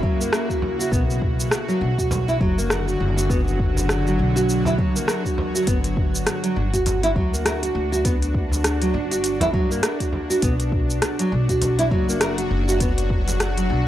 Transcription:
Already playing: synth drone C#3 A#3 E4 F#4
0.03 upright bass F#2, nylon-string guitar F#3, kick
0.20 nylon-string guitar A#3, cabasa
0.33 nylon-string guitar A#4, cross-stick, cabasa
0.50 nylon-string guitar F#4, kick, cabasa
0.62 frame drum
0.79 nylon-string guitar F#4, cabasa
0.92 upright bass B1, synth drone D3 F#3, nylon-string guitar B3, kick, cabasa
1.10 cabasa
1.22 kick
1.40 cabasa
1.51 cross-stick, cabasa
1.68 nylon-string guitar F#3, cabasa
1.81 upright bass B1, nylon-string guitar D4
1.98 nylon-string guitar F#4, kick, cabasa
2.11 frame drum, cabasa
2.28 nylon-string guitar E4, cabasa
2.41 upright bass F#1, nylon-string guitar F#3, kick
2.58 nylon-string guitar A#3, cabasa
2.70 nylon-string guitar A#4, cross-stick, cabasa
2.88 nylon-string guitar F#4, cabasa
3.00 upright bass F#1
3.17 nylon-string guitar F#4, cabasa
3.30 nylon-string guitar B3, synth drone C#5, kick, cabasa
3.48 cabasa
3.59 kick
3.77 frame drum, cabasa
3.89 cross-stick, cabasa
4.06 nylon-string guitar F#3, cabasa
4.19 upright bass B1, nylon-string guitar D4
4.36 nylon-string guitar F#4, cabasa
4.49 cabasa
4.65 nylon-string guitar E4, frame drum, cabasa
4.78 upright bass F#1, nylon-string guitar F#3, kick
4.96 nylon-string guitar A#3, cabasa
5.08 nylon-string guitar A#4, cross-stick, cabasa
5.25 nylon-string guitar F#4, kick, cabasa
5.38 frame drum
5.55 nylon-string guitar F#4, cabasa
5.67 upright bass G1, nylon-string guitar B3, synth drone D4, kick, closed hi-hat, cabasa
5.84 closed hi-hat, cabasa
5.97 kick
6.15 cabasa
6.27 cross-stick, closed hi-hat, cabasa
6.44 nylon-string guitar F#3, closed hi-hat, cabasa
6.56 upright bass G1, nylon-string guitar D4
6.73 nylon-string guitar F#4, kick, closed hi-hat, cabasa
6.86 closed hi-hat, frame drum, cabasa
7.03 nylon-string guitar E4, closed hi-hat, cabasa
7.16 upright bass D2, nylon-string guitar F#3, kick
7.33 nylon-string guitar A#3, cabasa
7.45 nylon-string guitar A#4, cross-stick, closed hi-hat, cabasa
7.63 nylon-string guitar F#4, closed hi-hat, cabasa
7.75 upright bass D2
7.92 nylon-string guitar F#4, cabasa
8.05 nylon-string guitar B3, kick, closed hi-hat, cabasa
8.22 closed hi-hat, cabasa
8.34 kick
8.51 frame drum, cabasa
8.64 cross-stick, closed hi-hat, cabasa
8.81 nylon-string guitar F#3, closed hi-hat, cabasa
8.94 upright bass G1, nylon-string guitar D4
9.11 nylon-string guitar F#4, closed hi-hat, cabasa
9.24 closed hi-hat, cabasa
9.41 nylon-string guitar E4, closed hi-hat, frame drum, cabasa
9.53 upright bass G2, nylon-string guitar F#3, kick
9.71 nylon-string guitar A#3, cabasa
9.83 nylon-string guitar A#4, cross-stick, closed hi-hat, cabasa
10.00 nylon-string guitar F#4, kick, closed hi-hat, cabasa
10.13 frame drum
10.30 nylon-string guitar F#4, cabasa
10.42 upright bass B1, synth drone F#3 F#4, nylon-string guitar B3, kick, closed hi-hat, cabasa
10.60 closed hi-hat, cabasa
10.72 kick
10.90 cabasa
11.02 cross-stick, closed hi-hat, cabasa
11.19 nylon-string guitar F#3, closed hi-hat, cabasa
11.32 upright bass B1, nylon-string guitar D4
11.49 nylon-string guitar F#4, kick, closed hi-hat, cabasa
11.62 closed hi-hat, frame drum, cabasa
11.79 nylon-string guitar E4, closed hi-hat, cabasa
11.91 upright bass F#1, nylon-string guitar F#3, kick
12.09 nylon-string guitar A#3, cabasa
12.21 nylon-string guitar A#4, cross-stick, closed hi-hat, cabasa
12.38 nylon-string guitar F#4, closed hi-hat, cabasa
12.51 upright bass F#1
12.68 nylon-string guitar F#4, cabasa
12.80 nylon-string guitar B3, kick, closed hi-hat, cabasa
12.98 closed hi-hat, cabasa
13.10 kick
13.28 closed hi-hat, frame drum, cabasa
13.40 cross-stick, closed hi-hat, cabasa
13.57 nylon-string guitar F#3, closed hi-hat, cabasa
13.70 upright bass B1, nylon-string guitar D4

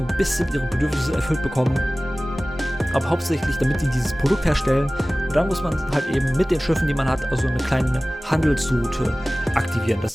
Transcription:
Already playing: grand piano F3 G#3 C4 G4, analog synth pad G#3 F4 C5 G5
0.09 808-style bass F1, flute G6, kick, closed hi-hat
0.30 flute G#6, closed hi-hat
0.41 808-style bass F1, kick
0.51 flute G6, closed hi-hat
0.72 808-style bass C2, flute G#6, kick, closed hi-hat
0.92 flute F6, snare, closed hi-hat
1.13 808-style bass G#1, flute F6, kick, closed hi-hat
1.20 closed hi-hat
1.27 closed hi-hat
1.34 flute G6, closed hi-hat
1.55 closed hi-hat
1.66 808-style bass F2, grand piano F3, kick
1.74 808-style bass F1, grand piano G#3 C4, flute G6, kick, closed hi-hat
1.82 grand piano G4
1.97 flute F6, closed hi-hat
2.17 flute D#6, closed hi-hat
2.38 808-style bass F1, flute F6, kick, closed hi-hat
2.59 flute G6, snare, closed hi-hat
2.80 808-style bass F2, flute G#6, kick, closed hi-hat
2.87 closed hi-hat
2.94 closed hi-hat
3.01 flute F6, closed hi-hat
3.22 closed hi-hat
3.43 808-style bass F1, flute G6, kick, closed hi-hat
3.63 flute G#6, closed hi-hat
3.74 808-style bass F1, kick
3.84 flute G6, closed hi-hat
4.05 808-style bass F1, flute G#6, kick, closed hi-hat
4.26 flute F6, snare, closed hi-hat
4.47 808-style bass F1, flute D#6, kick, closed hi-hat
4.54 closed hi-hat
4.61 closed hi-hat
4.68 closed hi-hat
4.89 flute F6, closed hi-hat
4.99 808-style bass F2, grand piano F3, kick, closed hi-hat
5.07 808-style bass F1, grand piano G#3 C4, analog synth pad G#3, flute G6, kick, closed hi-hat
5.15 grand piano G4
5.30 flute F6, closed hi-hat
5.51 flute D#6, closed hi-hat
5.72 808-style bass D#1, flute F6, kick, closed hi-hat
5.93 flute G6, snare, closed hi-hat
6.13 808-style bass F1, flute G#6, kick, closed hi-hat
6.20 closed hi-hat
6.27 closed hi-hat
6.34 flute F6, closed hi-hat
6.55 closed hi-hat
6.76 808-style bass F1, flute G6, kick, closed hi-hat
6.97 flute G#6, closed hi-hat
7.08 808-style bass F1, kick
7.18 flute G6, closed hi-hat
7.38 808-style bass C2, flute G#6, kick, closed hi-hat
7.59 flute F6, snare, closed hi-hat
7.80 808-style bass G#1, flute F6, kick, closed hi-hat
7.87 closed hi-hat
7.94 closed hi-hat
8.01 flute G6, closed hi-hat
8.22 closed hi-hat
8.33 808-style bass F2, grand piano F3, kick
8.41 808-style bass F1, grand piano G#3 C4, analog synth pad F4 C5 G5, flute G6, kick, closed hi-hat
8.49 grand piano G4
8.64 flute F6, closed hi-hat
8.84 flute D#6, closed hi-hat
9.05 808-style bass F1, flute F6, kick, closed hi-hat
9.26 flute G6, snare, closed hi-hat
9.47 808-style bass F2, flute G#6, kick, closed hi-hat
9.54 closed hi-hat
9.61 closed hi-hat
9.68 flute F6, closed hi-hat
9.89 closed hi-hat

